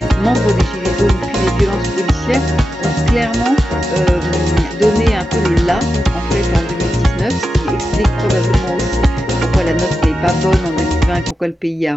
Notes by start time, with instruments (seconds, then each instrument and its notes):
Already playing: grand piano G#3 C#4 F4, analog synth pad C#4 A#5
0.00 cabasa
0.10 analog synth bass A#1, clean electric guitar C#4 D#4 F4 G#4 A#4, kick, closed hi-hat, cabasa
0.23 clean electric guitar D#4, snare
0.35 grand piano G#3 C#4 A#4 C5, clean electric guitar D#4, open hi-hat, cabasa
0.49 closed hi-hat, cabasa
0.59 clean electric guitar C#4 F4 G#4 A#4, kick, snare, closed hi-hat, cabasa
0.73 closed hi-hat
0.85 analog synth bass A#1, grand piano G#3 C#4 F4 C5, muted clean electric guitar stroke, open hi-hat, cabasa
0.98 analog synth bass A#1, closed hi-hat, cabasa
1.09 clean electric guitar C#4 F4 G#4 A#4, kick, closed hi-hat, cabasa
1.23 clean electric guitar C#4, closed hi-hat
1.34 analog synth bass A#1, grand piano G#3 C4 C#4 F4, clean electric guitar F4, muted clean electric guitar stroke, open hi-hat, cabasa
1.47 clean electric guitar C#4 F4 G#4 A#4, closed hi-hat, cabasa
1.59 kick, snare, closed hi-hat, cabasa
1.72 grand piano G#3 C#4 F4 C5, closed hi-hat
1.84 open hi-hat, cabasa
1.98 closed hi-hat, cabasa
2.08 analog synth bass D#2, clean electric guitar C#4 D#4 F#4 A#4, kick, closed hi-hat, cabasa
2.33 grand piano F#3 A#3 C#4 F5, open hi-hat, cabasa
2.48 closed hi-hat, cabasa
2.58 clean electric guitar C#4 D#4 F#4 C#5, kick, snare, closed hi-hat, cabasa
2.72 closed hi-hat
2.82 analog synth bass D#2, grand piano F#3 A#3 C#4 F5, muted clean electric guitar stroke, open hi-hat, cabasa
2.97 analog synth bass D#2, closed hi-hat, cabasa
3.08 clean electric guitar C#4 D#4 F#4 A#4, kick, closed hi-hat, cabasa
3.22 closed hi-hat
3.34 analog synth bass A#1, muted clean electric guitar stroke, open hi-hat, cabasa
3.45 clean electric guitar C#4 D#4 F#4 A#4, closed hi-hat, cabasa
3.58 kick, snare, closed hi-hat, cabasa
3.70 analog synth bass D#2, grand piano F#3 A#3 C#4 F5, closed hi-hat
3.83 analog synth bass D#2, open hi-hat, cabasa
3.96 analog synth bass D#2, closed hi-hat, cabasa
4.07 analog synth bass D#2, clean electric guitar C#4 D#4 F#4 A#4, kick, closed hi-hat, cabasa
4.22 snare, closed hi-hat
4.32 grand piano F#3 A#3 C#4 G#4, open hi-hat, cabasa
4.46 closed hi-hat, cabasa
4.57 clean electric guitar C#4 D#4 F#4 A#4, kick, snare, closed hi-hat, cabasa
4.71 closed hi-hat
4.82 analog synth bass D#2, grand piano F#3 A#3 C#4 F5, muted clean electric guitar stroke, open hi-hat, cabasa
4.95 analog synth bass D#2, closed hi-hat, cabasa
5.07 clean electric guitar C#4 D#4 F#4 C5, kick, closed hi-hat, cabasa
5.20 closed hi-hat
5.31 analog synth bass D#2, grand piano F#3 A#3 C#4 F4, muted clean electric guitar stroke, open hi-hat, cabasa
5.45 clean electric guitar C#4 D#4 F#4 A#4, closed hi-hat, cabasa
5.57 kick, snare, closed hi-hat, cabasa
5.68 analog synth bass D#1, grand piano F#3 A#3 C#4 F5, closed hi-hat
5.81 analog synth bass D#2, open hi-hat, cabasa
5.94 analog synth bass C#2, closed hi-hat, cabasa
6.05 analog synth bass A#1, clean electric guitar C#4 F4 G#4 A#4, analog synth pad A#4 A#5, kick, closed hi-hat, crash, low conga, cabasa
6.30 grand piano G#3 C#4 F4 C5, open hi-hat, high conga, low conga, cabasa
6.43 closed hi-hat, cabasa
6.55 clean electric guitar C#4 F4 G#4 C5, kick, snare, closed hi-hat, cabasa
6.69 closed hi-hat, high conga
6.80 analog synth bass A#1, grand piano G#3 C#4 F4, muted clean electric guitar stroke, open hi-hat, cabasa
6.93 analog synth bass A#1, closed hi-hat, cabasa
7.05 clean electric guitar C#4 F4 G#4 C#5, kick, closed hi-hat, cabasa
7.19 closed hi-hat, high conga, low conga
7.30 analog synth bass F2, muted clean electric guitar stroke, open hi-hat, cabasa
7.43 clean electric guitar C#4 F4 G#4 A#4, closed hi-hat, cabasa
7.55 kick, snare, closed hi-hat, high conga, cabasa
7.67 analog synth bass A#1, grand piano G#3 C#4 F4, clean electric guitar G#4, closed hi-hat
7.79 analog synth bass A#1, open hi-hat, cabasa
7.92 analog synth bass A#1, clean electric guitar D#4, closed hi-hat, high conga, cabasa
8.04 analog synth bass A#1, clean electric guitar C#4 D#4 F4 G#4 C5, kick, closed hi-hat, low conga, cabasa
8.18 clean electric guitar D#4, snare
8.29 grand piano G#3 C#4 A#4 C5, clean electric guitar D#4, open hi-hat, high conga, low conga, cabasa
8.43 closed hi-hat, cabasa
8.53 clean electric guitar C#4 F4 G#4 A#4, kick, snare, closed hi-hat, cabasa
8.67 clean electric guitar C#4, closed hi-hat, high conga
8.78 analog synth bass A#1, grand piano G#3 C#4 F4 C5, muted clean electric guitar stroke, open hi-hat, cabasa
8.92 analog synth bass A#1, closed hi-hat, cabasa
9.03 clean electric guitar C#4 F4 G#4 A#4, kick, closed hi-hat, cabasa
9.17 closed hi-hat, high conga, low conga
9.28 analog synth bass A#1, grand piano G#3 C4 C#4 F4, muted clean electric guitar stroke, open hi-hat, cabasa
9.42 clean electric guitar C#4 F4 G#4 A#4, closed hi-hat, cabasa
9.53 clean electric guitar D#4, kick, snare, closed hi-hat, high conga, cabasa
9.66 grand piano G#3 C#4 F4 C5, closed hi-hat
9.79 open hi-hat, cabasa
9.90 closed hi-hat, high conga, cabasa
10.02 analog synth bass D#2, clean electric guitar C#4 D#4 F#4 A#4, kick, closed hi-hat, low conga, cabasa
10.27 grand piano F#3 A#3 C#4 F5, open hi-hat, high conga, low conga, cabasa
10.41 closed hi-hat, cabasa
10.52 clean electric guitar C#4 D#4 F#4 A#4, kick, snare, closed hi-hat, cabasa
10.64 closed hi-hat, high conga
10.76 analog synth bass D#2, grand piano F#3 A#3 C#4 F5, muted clean electric guitar stroke, open hi-hat, cabasa
10.90 analog synth bass D#2, closed hi-hat, cabasa
11.02 clean electric guitar C#4 D#4 F#4 A#4, kick, closed hi-hat, cabasa
11.14 closed hi-hat, high conga, low conga
11.26 analog synth bass A#1, muted clean electric guitar stroke, open hi-hat, cabasa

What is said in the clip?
membres des Gilets jaunes puis les violences policières ont clairement euh, donné un peu le là en fait en 2019, ce qui explique probablement aussi pourquoi la note n'est pas bonne en 2020 et pourquoi le pays a